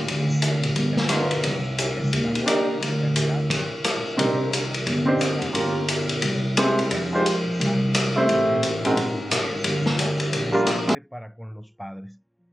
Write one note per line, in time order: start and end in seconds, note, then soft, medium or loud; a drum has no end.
0.08 0.73 D2 medium
0.08 ride medium
0.42 hi-hat pedal medium
0.42 ride medium
0.63 ride soft
0.76 1.41 G1 medium
0.76 ride soft
0.97 snare soft
1.09 1.29 B3 soft
1.09 1.29 D#4 soft
1.09 1.29 F4 soft
1.09 1.29 A#4 medium
1.09 cross-stick medium
1.09 hi-hat pedal medium
1.09 ride medium
1.31 ride soft
1.43 1.96 C2 medium
1.43 ride medium
1.78 hi-hat pedal medium
1.78 ride medium
1.99 2.12 C#2 medium
2.13 2.78 D#2 medium
2.13 ride medium
2.35 ride soft
2.46 2.66 D4 medium
2.46 2.66 D#4 medium
2.46 2.66 G4 medium
2.46 2.67 A#4 medium
2.46 cross-stick medium
2.46 hi-hat pedal medium
2.46 ride medium
2.80 3.46 D2 medium
2.80 ride medium
3.16 hi-hat pedal soft
3.16 ride medium
3.50 kick medium
3.50 crash medium
3.50 ride medium
3.84 cross-stick medium
3.84 hi-hat pedal medium
3.84 ride medium
4.17 4.83 C2 medium
4.17 4.37 C4 medium
4.17 4.37 D4 soft
4.17 4.37 D#4 soft
4.17 4.37 G4 medium
4.17 4.37 A#4 medium
4.17 ride medium
4.53 hi-hat pedal medium
4.53 ride medium
4.74 ride soft
4.86 5.38 G1 medium
4.86 ride soft
5.06 5.18 C4 medium
5.06 5.19 D4 medium
5.06 5.19 D#4 medium
5.06 5.19 G4 medium
5.06 5.20 C5 medium
5.21 cross-stick medium
5.21 hi-hat pedal medium
5.21 ride medium
5.41 5.53 F1 medium
5.41 ride soft
5.53 6.19 G1 medium
5.53 5.73 A#3 soft
5.53 5.73 C#4 soft
5.53 5.73 F4 soft
5.53 5.74 G4 soft
5.53 5.74 A#4 medium
5.53 ride medium
5.88 hi-hat pedal medium
5.88 ride medium
6.09 ride soft
6.22 6.88 C2 medium
6.22 ride medium
6.57 6.76 G#3 medium
6.57 6.77 C4 medium
6.57 6.77 E4 medium
6.57 6.77 G4 medium
6.57 6.77 C5 medium
6.57 cross-stick medium
6.57 hi-hat pedal medium
6.57 ride medium
6.79 ride medium
6.91 7.56 F2 medium
6.91 ride medium
7.13 7.24 G#3 medium
7.13 7.25 D#4 medium
7.13 7.25 F4 medium
7.13 7.25 G4 medium
7.13 7.26 C5 medium
7.26 hi-hat pedal soft
7.26 ride medium
7.60 8.25 C2 medium
7.60 ride medium
7.94 cross-stick medium
7.94 hi-hat pedal medium
7.94 ride medium
8.16 8.60 A3 medium
8.16 8.61 C4 medium
8.16 8.60 E4 medium
8.16 8.61 G4 medium
8.16 8.61 C5 medium
8.29 8.94 A1 medium
8.29 ride medium
8.63 hi-hat pedal soft
8.63 ride medium
8.85 8.96 G#3 medium
8.85 8.96 C4 medium
8.85 8.96 D#4 medium
8.85 8.96 F#4 medium
8.85 8.97 A#4 medium
8.85 ride soft
8.96 9.48 G#1 medium
8.96 ride medium
9.31 cross-stick medium
9.31 hi-hat pedal medium
9.31 ride medium
9.52 9.64 G#1 medium
9.64 10.29 G1 medium
9.64 ride medium
9.86 snare soft
9.99 hi-hat pedal medium
9.99 ride medium
10.20 ride soft
10.33 10.95 A#1 medium
10.33 ride medium
10.52 10.65 G3 medium
10.52 10.65 A#3 medium
10.52 10.65 D4 medium
10.52 10.66 F4 medium
10.52 10.66 A#4 medium
10.66 cross-stick medium
10.66 hi-hat pedal medium
10.66 ride medium
10.88 10.95 F3 medium
10.88 10.95 C4 medium
10.88 10.95 D4 medium
10.88 10.95 E4 medium
10.88 10.95 G#4 medium
10.88 snare soft
10.88 ride soft